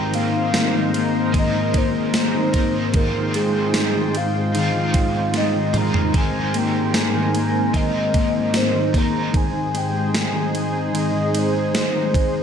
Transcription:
0.00 12.43 G#2 medium
0.00 0.74 D#3 medium
0.00 0.13 G#3 medium
0.00 1.32 G#3 medium
0.00 12.43 G#3 medium
0.00 0.33 C4 medium
0.00 1.34 C4 medium
0.00 1.36 D#4 medium
0.00 6.10 D#4 medium
0.00 1.37 A#4 loud
0.00 2.91 A#4 medium
0.00 12.43 C5 medium
0.00 0.16 G5 loud
0.14 0.53 A#3 medium
0.14 0.95 F5 loud
0.14 ride soft
0.34 1.14 C4 medium
0.54 0.93 A#3 medium
0.54 snare loud
0.54 ride medium
0.54 tambourine medium
0.74 1.34 D#3 medium
0.94 1.74 A#3 medium
0.94 ride soft
1.14 1.35 C4 medium
1.32 1.54 D#3 medium
1.32 2.56 G#3 medium
1.32 2.56 C4 medium
1.32 1.95 C4 medium
1.32 kick medium
1.32 ride medium
1.36 2.55 D#4 medium
1.36 2.52 A#4 medium
1.36 1.79 D#5 loud
1.54 2.34 D#3 medium
1.74 2.13 A#3 medium
1.74 2.16 C5 loud
1.74 kick medium
1.74 ride soft
1.95 2.75 C4 medium
2.14 2.53 A#3 medium
2.14 2.98 C5 loud
2.14 snare loud
2.14 ride medium
2.14 tambourine medium
2.34 2.94 D#3 medium
2.53 3.02 A#3 medium
2.53 2.94 D#4 soft
2.53 2.94 A#4 medium
2.53 kick medium
2.53 ride soft
2.58 2.94 C4 soft
2.75 2.95 C4 medium
2.91 3.14 D#3 medium
2.91 4.52 G#3 medium
2.91 3.54 C4 medium
2.91 4.54 D#4 medium
2.91 6.11 G5 medium
2.91 kick loud
2.91 ride medium
2.96 4.55 F4 medium
2.96 3.37 A#4 loud
2.96 4.57 C5 medium
3.15 3.94 D#3 medium
3.34 3.74 G#3 medium
3.34 4.19 G#4 loud
3.34 ride soft
3.54 4.35 C4 medium
3.74 snare loud
3.74 ride medium
3.74 tambourine medium
3.95 4.55 D#3 medium
4.15 4.95 G#3 medium
4.15 4.56 F5 medium
4.15 ride soft
4.35 4.55 C4 medium
4.52 4.75 D#3 medium
4.52 6.12 G#3 medium
4.52 5.15 C4 medium
4.52 5.78 D#4 medium
4.52 5.75 F4 medium
4.52 5.31 F5 loud
4.52 ride medium
4.58 5.73 C5 medium
4.75 5.55 D#3 medium
4.94 5.35 G#3 medium
4.94 kick medium
4.94 ride medium
5.15 5.95 C4 medium
5.34 5.75 G#3 medium
5.34 5.79 D#5 loud
5.34 snare medium
5.34 ride medium
5.55 6.14 D#3 medium
5.73 6.53 G#3 medium
5.73 6.15 F4 soft
5.73 6.14 C5 soft
5.73 mid tom medium
5.73 ride soft
5.77 6.15 D#4 soft
5.77 6.16 A#5 loud
5.94 6.15 C4 medium
5.94 floor tom medium
6.12 6.33 D#3 medium
6.12 7.73 G#3 medium
6.12 6.74 C4 medium
6.12 7.75 C4 medium
6.12 12.43 D#4 medium
6.12 9.31 A#4 medium
6.12 kick loud
6.12 ride medium
6.17 7.77 D#4 medium
6.17 7.78 A#4 medium
6.17 6.59 G#5 loud
6.34 7.14 D#3 medium
6.54 6.93 A#3 medium
6.54 6.97 G5 loud
6.54 ride soft
6.75 7.54 C4 medium
6.94 7.33 A#3 medium
6.94 7.78 G#5 loud
6.94 snare loud
6.94 ride medium
6.94 tambourine medium
7.15 7.73 D#3 medium
7.34 8.12 A#3 medium
7.34 ride soft
7.54 7.74 C4 medium
7.73 7.93 D#3 medium
7.73 8.96 G#3 medium
7.73 8.33 C4 medium
7.73 8.96 C4 medium
7.73 8.59 D#5 loud
7.73 kick medium
7.73 ride medium
7.77 8.96 D#4 medium
7.77 8.92 A#4 medium
7.94 8.72 D#3 medium
8.14 8.53 A#3 medium
8.14 kick medium
8.14 ride soft
8.34 9.12 C4 medium
8.54 8.92 A#3 medium
8.54 8.99 C5 loud
8.54 snare loud
8.54 ride medium
8.54 tambourine medium
8.73 9.32 D#3 medium
8.93 9.42 A#3 medium
8.93 9.35 D#4 medium
8.93 9.34 A#4 soft
8.93 kick medium
8.93 ride soft
8.98 9.36 C4 soft
8.98 9.36 A#5 loud
9.13 9.34 C4 medium
9.33 9.53 D#3 medium
9.33 9.93 C4 medium
9.33 12.43 G#4 medium
9.33 kick loud
9.33 ride medium
9.37 9.79 G#5 loud
9.53 10.32 D#3 medium
9.74 10.13 G#3 medium
9.74 10.20 G5 loud
9.74 ride soft
9.93 10.72 C4 medium
10.13 10.53 G#3 medium
10.13 snare loud
10.13 ride medium
10.13 tambourine medium
10.19 10.96 G#5 loud
10.32 10.92 D#3 medium
10.53 11.32 G#3 medium
10.53 ride soft
10.73 10.93 C4 medium
10.93 11.13 D#3 medium
10.93 11.53 C4 medium
10.93 ride medium
10.97 11.40 D#5 loud
11.14 11.94 D#3 medium
11.32 11.73 G#3 medium
11.32 ride medium
11.39 11.77 C5 loud
11.54 12.33 C4 medium
11.73 12.14 G#3 medium
11.73 snare loud
11.73 ride medium
11.73 tambourine medium
11.78 12.43 C5 loud
11.94 12.43 D#3 medium
12.14 12.43 G#3 medium
12.14 kick loud
12.14 ride soft
12.34 12.43 C4 medium

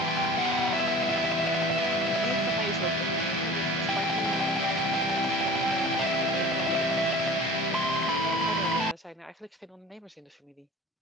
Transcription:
0.00 0.38 E3 medium
0.00 0.41 E4 medium
0.00 0.08 G5 loud
0.05 0.39 G3 medium
0.05 0.40 B3 medium
0.05 0.17 G5 loud
0.17 0.25 G5 loud
0.25 0.33 G5 medium
0.34 0.45 F#5 medium
0.34 0.38 G5 medium
0.38 1.08 E3 medium
0.38 0.76 G3 medium
0.38 0.74 B3 medium
0.38 0.73 E4 medium
0.46 0.52 F#5 medium
0.52 0.59 F#5 medium
0.59 0.67 F#5 medium
0.68 0.73 F#5 medium
0.73 1.09 G3 medium
0.73 1.10 B3 medium
0.73 1.11 E4 medium
0.73 0.80 E5 loud
0.80 0.88 E5 medium
0.88 0.95 E5 medium
0.96 1.03 E5 medium
1.03 1.09 E5 medium
1.09 1.77 E3 medium
1.09 1.46 G3 medium
1.09 1.44 B3 medium
1.09 1.43 E4 loud
1.09 1.17 E5 medium
1.18 1.25 E5 loud
1.25 1.32 E5 medium
1.32 1.39 E5 medium
1.40 1.80 E4 medium
1.40 1.47 E5 medium
1.45 1.78 G3 medium
1.45 1.79 B3 medium
1.45 1.54 E5 medium
1.55 1.62 E5 medium
1.63 1.70 E5 medium
1.70 1.78 E5 medium
1.78 2.47 E3 loud
1.78 2.15 G3 loud
1.78 2.14 B3 medium
1.78 2.12 E4 loud
1.78 1.86 E5 medium
1.87 1.93 E5 medium
1.93 2.01 E5 medium
2.02 2.07 E5 medium
2.07 2.15 E5 medium
2.12 2.48 G3 medium
2.12 2.49 B3 medium
2.12 2.50 E4 medium
2.12 2.24 E5 medium
2.24 2.30 E5 medium
2.31 2.38 E5 medium
2.39 2.46 E5 medium
2.47 3.17 E3 medium
2.47 2.85 G3 medium
2.47 2.84 B3 medium
2.47 2.82 E4 medium
2.47 2.54 E5 medium
2.83 3.19 G3 medium
2.83 3.19 B3 medium
2.83 3.20 E4 medium
3.18 3.88 E3 medium
3.18 3.55 G3 medium
3.18 3.54 B3 medium
3.18 3.52 E4 loud
3.53 3.89 G3 medium
3.53 3.90 B3 medium
3.53 3.90 E4 medium
3.88 4.57 E3 medium
3.88 4.25 G3 loud
3.88 4.24 C4 medium
3.88 4.22 E4 loud
3.88 3.96 G5 loud
3.97 4.03 G5 medium
4.04 4.10 G5 loud
4.10 4.18 G5 medium
4.19 4.25 G5 loud
4.23 4.58 G3 medium
4.23 4.59 C4 medium
4.23 4.60 E4 medium
4.23 4.33 G5 medium
4.34 4.40 G5 loud
4.40 4.48 G5 loud
4.48 4.56 G5 loud
4.57 5.28 E3 medium
4.57 4.95 G3 medium
4.57 4.94 C4 medium
4.57 4.93 E4 medium
4.57 4.63 G5 medium
4.63 4.71 G5 loud
4.71 4.78 G5 medium
4.78 4.85 G5 loud
4.85 4.93 G5 medium
4.93 5.29 G3 medium
4.93 5.30 C4 medium
4.93 5.30 E4 medium
4.93 5.02 G5 loud
5.02 5.10 G5 medium
5.10 5.18 G5 loud
5.18 5.24 G5 medium
5.25 5.97 E3 medium
5.25 5.32 G5 loud
5.29 5.66 G3 loud
5.29 5.65 C4 medium
5.29 5.63 E4 loud
5.29 5.41 G5 medium
5.41 5.48 G5 loud
5.48 5.55 G5 medium
5.56 5.63 G5 loud
5.63 5.99 G3 medium
5.63 5.99 C4 medium
5.63 6.00 E4 medium
5.63 5.71 G5 medium
5.71 5.79 G5 loud
5.79 5.86 G5 medium
5.86 5.94 G5 loud
5.94 6.68 E3 medium
5.94 6.02 G5 medium
5.99 6.36 G3 loud
5.99 6.35 C4 loud
5.99 6.33 E4 loud
5.99 6.06 E5 medium
6.07 6.14 E5 medium
6.14 6.22 E5 medium
6.22 6.28 E5 medium
6.29 6.36 E5 medium
6.33 6.69 G3 medium
6.33 6.70 C4 medium
6.33 6.71 E4 medium
6.33 6.44 E5 medium
6.45 6.52 E5 medium
6.52 6.60 E5 medium
6.60 6.67 E5 medium
6.67 7.38 E3 medium
6.67 7.05 G3 medium
6.67 7.04 C4 medium
6.67 6.74 E5 medium
6.71 7.02 E4 medium
6.75 6.81 E5 medium
6.82 6.89 E5 medium
6.91 6.97 E5 medium
6.98 7.05 E5 medium
7.03 7.39 G3 medium
7.03 7.40 C4 medium
7.03 7.41 E4 medium
7.03 7.12 E5 medium
7.13 7.20 E5 medium
7.20 7.27 E5 medium
7.28 7.35 E5 medium
7.38 8.08 E3 medium
7.38 7.75 G3 medium
7.38 7.74 C4 medium
7.38 7.73 E4 medium
7.73 8.08 G3 medium
7.73 8.09 C4 medium
7.73 8.10 E4 medium
7.73 7.82 C6 loud
7.83 7.89 C6 medium
7.89 7.96 C6 loud
7.96 8.03 C6 medium
8.03 8.09 C6 medium
8.07 8.91 A2 loud
8.07 8.77 E3 loud
8.07 8.45 A3 loud
8.07 8.44 C4 loud
8.07 8.42 E4 loud
8.07 8.16 B5 loud
8.17 8.24 B5 medium
8.24 8.32 B5 loud
8.33 8.41 B5 medium
8.41 8.78 A3 medium
8.41 8.79 C4 medium
8.41 8.80 E4 medium
8.41 8.49 B5 loud
8.49 8.57 B5 loud
8.58 8.65 B5 loud
8.65 8.72 B5 medium
8.72 8.80 B5 medium
8.77 8.91 E3 medium
8.77 8.91 A3 medium
8.77 8.91 C4 medium
8.77 8.91 E4 medium
8.77 8.87 A5 loud
8.87 8.91 A5 medium

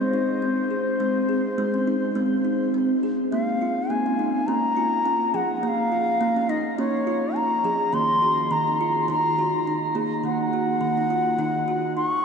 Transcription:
0.00 0.79 G#3 medium
0.00 0.13 C4 medium
0.00 2.74 C5 medium
0.14 0.42 D#4 medium
0.42 0.71 C4 medium
0.70 1.00 G#4 medium
1.00 1.48 G#3 medium
1.00 1.29 C4 medium
1.29 1.58 G#4 medium
1.58 2.06 G#3 medium
1.74 1.87 C#4 medium
1.87 2.16 D#4 medium
2.15 3.10 G#3 medium
2.15 2.45 C4 medium
2.45 2.74 D#4 medium
2.74 3.03 C4 medium
3.03 3.32 G#4 medium
3.32 3.80 A#3 medium
3.32 3.92 F5 medium
3.62 3.90 F4 medium
3.90 4.37 A#3 medium
3.90 4.48 G#5 medium
4.06 4.19 C#4 medium
4.19 4.48 D#4 medium
4.47 4.71 A#3 medium
4.47 4.77 C#4 medium
4.47 5.36 A#5 loud
4.77 5.05 F4 medium
5.06 5.34 C#4 medium
5.34 5.58 F3 medium
5.34 5.63 G#4 medium
5.34 5.57 F#5 medium
5.57 5.64 F#5 medium
5.63 6.10 A#3 medium
5.63 5.69 F#5 medium
5.68 6.51 F5 medium
5.92 6.21 F4 medium
6.21 6.68 A#3 medium
6.36 6.49 C#4 medium
6.49 6.78 D#4 medium
6.49 6.78 D#5 medium
6.78 7.02 A#3 medium
6.78 7.07 C#4 medium
6.78 7.38 C#5 medium
7.07 7.36 F4 medium
7.36 7.65 C#4 medium
7.36 7.96 A#5 loud
7.64 7.88 F3 medium
7.64 7.94 G#4 medium
7.93 8.40 D#3 medium
7.93 8.23 A#3 medium
7.93 8.53 C6 loud
8.22 8.51 F#4 medium
8.51 8.98 D#3 medium
8.51 9.09 A#5 medium
8.68 8.80 D#4 medium
8.81 9.09 F4 medium
9.08 9.32 D#3 medium
9.08 9.38 D#4 medium
9.08 9.94 A#5 medium
9.39 9.67 F#4 medium
9.67 9.96 D#4 medium
9.95 10.19 A#3 medium
9.95 10.24 G#4 medium
10.24 10.71 D#3 medium
10.24 10.53 A#3 medium
10.24 11.93 F#5 medium
10.53 10.82 F#4 medium
10.81 11.28 D#3 medium
10.97 11.10 D#4 medium
11.10 11.39 F4 medium
11.39 11.62 D#3 medium
11.39 11.68 D#4 medium
11.68 11.97 F#4 medium
11.96 12.25 D#4 medium
11.96 12.25 C#6 medium

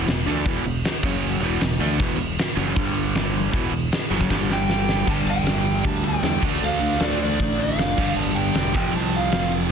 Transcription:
0.07 0.25 E1 medium
0.07 0.22 E2 medium
0.07 0.22 B2 medium
0.07 snare loud
0.07 crash medium
0.18 snare soft
0.26 0.44 D2 loud
0.26 0.45 D3 medium
0.26 0.45 A3 loud
0.26 0.45 D4 loud
0.44 0.63 E1 medium
0.44 0.63 E2 loud
0.44 0.64 B2 loud
0.44 0.64 E3 loud
0.44 kick loud
0.44 crash medium
0.64 0.82 E1 medium
0.64 0.80 E2 medium
0.64 0.80 B2 medium
0.85 snare loud
0.85 crash medium
1.03 1.39 F#1 medium
1.03 1.41 F#2 loud
1.03 1.41 C#3 loud
1.03 1.42 F#3 loud
1.03 kick loud
1.03 crash loud
1.22 crash medium
1.40 1.59 E1 medium
1.40 1.59 E2 medium
1.40 1.60 B2 loud
1.40 1.61 E3 loud
1.60 1.79 E1 medium
1.60 1.76 E2 medium
1.60 1.76 B2 medium
1.60 snare loud
1.60 crash medium
1.72 snare soft
1.79 1.97 D2 loud
1.79 1.98 D3 loud
1.79 1.99 A3 loud
1.79 1.99 D4 loud
1.99 2.17 E1 medium
1.99 2.17 E2 loud
1.99 2.18 B2 loud
1.99 2.18 E3 loud
1.99 kick loud
1.99 crash medium
2.18 2.36 E1 medium
2.18 2.34 E2 medium
2.18 2.34 B2 medium
2.38 snare loud
2.38 crash medium
2.57 2.75 F#1 loud
2.57 2.74 F#2 loud
2.57 2.76 C#3 loud
2.57 2.76 F#3 loud
2.75 3.49 G1 medium
2.75 3.52 G2 loud
2.75 3.52 D3 loud
2.75 3.53 G3 loud
2.75 kick loud
2.75 crash medium
3.15 snare loud
3.15 crash medium
3.53 3.71 E1 medium
3.53 3.70 E2 loud
3.53 3.71 B2 medium
3.53 3.72 E3 loud
3.53 kick loud
3.53 crash medium
3.71 3.90 E1 medium
3.71 3.87 E2 medium
3.71 3.87 B2 medium
3.92 snare loud
3.92 crash medium
4.03 snare soft
4.10 4.29 F#1 loud
4.10 4.29 F#2 medium
4.10 4.31 C#3 loud
4.10 4.31 F#3 loud
4.21 kick medium
4.29 5.03 G1 medium
4.29 5.04 G2 loud
4.29 5.07 D3 loud
4.29 5.07 G3 loud
4.29 kick loud
4.29 snare medium
4.50 5.09 G5 medium
4.50 snare medium
4.69 snare medium
4.89 snare loud
5.06 5.24 G1 medium
5.06 6.02 G2 medium
5.06 6.03 D3 loud
5.06 6.03 G3 loud
5.06 5.26 A5 loud
5.06 kick loud
5.06 crash loud
5.25 5.43 G1 medium
5.25 ride medium
5.31 5.86 G5 loud
5.44 5.81 G1 loud
5.44 snare loud
5.44 ride loud
5.66 ride medium
5.84 6.21 D2 medium
5.84 6.05 A5 loud
5.84 kick loud
5.84 ride loud
6.04 6.22 G2 medium
6.04 6.23 D3 medium
6.04 6.22 G3 medium
6.04 6.43 G5 loud
6.04 ride medium
6.23 6.41 E2 medium
6.23 6.41 G2 medium
6.23 6.41 D3 medium
6.23 snare loud
6.23 ride loud
6.27 6.43 G3 medium
6.42 6.60 D2 medium
6.42 7.37 D3 medium
6.42 7.38 A3 loud
6.42 kick loud
6.42 crash loud
6.46 7.39 D4 loud
6.62 6.80 D2 medium
6.62 7.03 F5 medium
6.81 6.99 D2 medium
6.81 ride medium
7.00 7.36 D2 loud
7.00 7.21 D5 medium
7.00 snare loud
7.00 ride loud
7.20 7.57 D5 medium
7.20 ride medium
7.39 7.75 A1 medium
7.39 7.57 D3 medium
7.39 7.58 A3 medium
7.39 7.57 D4 loud
7.39 kick loud
7.39 ride loud
7.58 7.97 D3 medium
7.58 7.96 A3 medium
7.58 7.95 D4 medium
7.58 ride medium
7.63 8.20 F5 loud
7.78 7.96 F1 medium
7.78 snare loud
7.78 ride loud
7.97 8.15 G1 loud
7.97 8.73 G2 loud
7.97 8.74 D3 loud
7.97 8.74 G3 loud
7.97 kick loud
7.97 crash loud
8.16 8.34 G1 medium
8.16 8.35 A5 loud
8.35 8.53 G1 medium
8.35 8.75 G5 loud
8.35 ride medium
8.55 8.75 E1 loud
8.55 snare loud
8.55 ride loud
8.73 8.92 F1 loud
8.73 9.69 F2 loud
8.73 9.68 C3 loud
8.73 9.70 F3 loud
8.73 8.93 G5 loud
8.73 kick loud
8.73 ride medium
8.85 snare soft
8.93 9.30 C2 loud
8.93 9.14 A5 loud
8.93 ride loud
9.13 9.50 F5 medium
9.13 ride medium
9.32 9.71 F1 loud
9.32 snare loud
9.32 ride loud
9.52 ride medium

